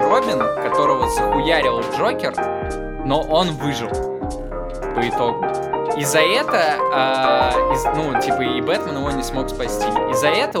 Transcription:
0.00 0.22 G#2 medium
0.00 0.14 C4 medium
0.00 0.11 G#4 medium
0.00 0.11 G#5 loud
0.10 0.39 C5 medium
0.10 0.39 C6 loud
0.26 0.42 G#3 medium
0.26 0.43 C4 medium
0.26 0.43 D#4 medium
0.40 0.70 D5 medium
0.40 0.70 D6 loud
0.57 0.82 D#2 medium
0.72 0.86 C5 medium
0.72 0.85 C6 loud
0.86 1.03 G#3 medium
0.86 1.04 C4 medium
0.86 1.04 D#4 medium
0.86 1.01 C5 medium
0.86 1.02 C6 loud
1.02 1.17 A#4 medium
1.02 1.17 A#5 medium
1.17 1.43 G#2 medium
1.17 1.35 C4 medium
1.17 1.32 G#4 medium
1.17 1.32 G#5 loud
1.32 1.61 A#4 medium
1.32 1.56 A#5 medium
1.47 1.64 G#3 medium
1.47 1.64 C4 soft
1.47 1.64 D#4 medium
1.62 1.91 C5 medium
1.62 1.86 C6 medium
1.77 2.03 D#2 medium
1.93 2.36 G#4 medium
1.93 2.29 G#5 medium
2.08 2.25 G#3 soft
2.08 2.25 C4 soft
2.08 2.25 D#4 medium
2.38 2.64 A#2 medium
2.38 4.18 G4 medium
2.38 4.17 D#5 medium
2.38 3.84 G5 medium
2.69 2.86 G3 soft
2.69 2.86 A#3 soft
2.69 2.86 D#4 soft
2.99 3.25 D#3 medium
3.30 3.47 G3 soft
3.30 3.47 A#3 soft
3.30 3.47 D#4 soft
3.60 3.86 A#2 medium
3.60 3.78 D4 soft
3.90 4.13 C2 medium
3.90 4.14 C3 medium
4.21 4.44 D2 medium
4.21 4.44 D3 medium
4.51 4.74 F2 medium
4.51 4.74 F3 medium
4.82 5.08 D#2 medium
4.82 5.00 G3 soft
4.98 5.12 G4 medium
4.98 5.13 G5 medium
5.12 5.29 G3 soft
5.12 5.29 A#3 soft
5.12 5.30 D#4 medium
5.12 5.27 G#4 medium
5.12 5.28 G#5 medium
5.28 5.43 A#4 medium
5.28 5.43 A#5 medium
5.42 5.69 A#2 medium
5.42 5.71 G4 medium
5.42 5.72 D#5 medium
5.42 5.71 G5 medium
5.73 5.90 G3 soft
5.73 5.90 A#3 soft
5.73 5.91 D#4 medium
5.73 5.88 A#4 medium
5.73 5.88 A#5 medium
5.88 6.17 A4 medium
5.88 6.17 F5 medium
5.88 6.17 A5 medium
6.03 6.29 F2 medium
6.03 6.21 A3 medium
6.18 6.47 C5 medium
6.18 6.43 C6 medium
6.34 6.50 F3 soft
6.34 6.51 A3 soft
6.34 6.51 D#4 medium
6.48 6.77 D5 medium
6.48 6.73 D6 medium
6.64 6.90 C2 medium
6.79 7.22 C5 medium
6.79 7.15 C6 medium
6.95 7.11 F3 soft
6.95 7.11 A3 medium
6.95 7.12 D#4 medium
7.24 7.50 A#2 medium
7.24 7.43 D4 medium
7.24 7.39 D5 medium
7.24 7.40 D6 loud
7.40 7.55 A#4 medium
7.40 7.55 A#5 medium
7.54 7.71 F3 medium
7.54 7.72 A#3 soft
7.54 7.72 D4 medium
7.54 7.69 C5 medium
7.54 7.70 C6 loud
7.70 7.85 A#4 medium
7.70 7.85 A#5 medium
7.85 8.11 F2 medium
7.85 8.14 G#4 medium
7.85 8.14 F5 medium
7.85 8.14 G#5 medium
8.15 8.32 F3 medium
8.15 8.32 A#3 medium
8.15 8.32 D4 medium
8.15 8.30 G4 medium
8.15 8.30 G5 loud
8.30 9.62 F4 medium
8.30 9.61 F5 medium
8.45 8.71 D#3 loud
8.45 8.63 G4 medium
8.76 8.92 G3 medium
8.76 8.92 A#3 medium
8.76 8.93 D#4 medium
9.06 9.31 A#2 medium
9.36 9.52 G3 medium
9.36 9.52 A#3 medium
9.36 9.53 D#4 medium
9.65 9.91 G#2 loud
9.65 9.84 C4 medium
9.81 9.95 G#4 medium
9.81 9.96 G#5 medium
9.96 10.12 G#3 medium
9.96 10.13 C4 medium
9.96 10.13 D#4 medium
9.96 10.10 A#4 medium
9.96 10.11 A#5 loud
10.12 10.26 C5 medium
10.12 10.26 C6 medium
10.26 10.52 D#2 medium
10.26 10.52 G#4 medium
10.26 10.52 D#5 medium
10.26 10.50 G#5 medium

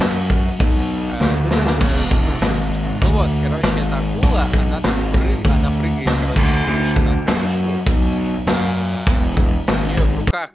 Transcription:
0.00 0.48 F#2 medium
0.00 snare loud
0.00 open hi-hat medium
0.30 kick medium
0.60 1.08 B1 medium
0.60 kick loud
0.60 open hi-hat medium
1.20 1.82 D2 loud
1.20 snare medium
1.51 snare loud
1.67 snare loud
1.81 2.29 E1 loud
1.81 kick loud
1.81 crash loud
2.11 kick medium
2.41 2.90 G#1 medium
2.41 snare loud
2.41 open hi-hat medium
3.02 3.51 D2 medium
3.02 kick loud
3.02 open hi-hat medium
3.63 4.11 G#1 loud
3.63 snare loud
3.63 open hi-hat medium
4.23 4.72 B1 loud
4.23 kick loud
4.23 open hi-hat medium
4.53 kick medium
4.83 5.33 G#1 loud
4.83 snare loud
4.83 open hi-hat medium
5.14 kick medium
5.45 5.93 D2 medium
5.45 kick loud
5.45 open hi-hat medium
6.06 6.30 C#2 loud
6.06 snare loud
6.06 open hi-hat medium
6.36 6.60 D2 loud
6.36 kick loud
6.36 crash loud
6.67 7.15 D2 loud
6.96 kick loud
7.27 7.76 F#2 loud
7.27 snare loud
7.27 open hi-hat medium
7.86 8.34 B1 medium
7.86 kick loud
7.86 open hi-hat medium
8.47 8.95 F#2 loud
8.47 snare loud
8.47 open hi-hat medium
9.07 9.54 E1 loud
9.07 kick loud
9.07 open hi-hat medium
9.37 kick medium
9.67 10.16 G#1 medium
9.67 snare loud
9.67 open hi-hat medium
9.97 kick medium
10.27 kick loud
10.27 open hi-hat medium

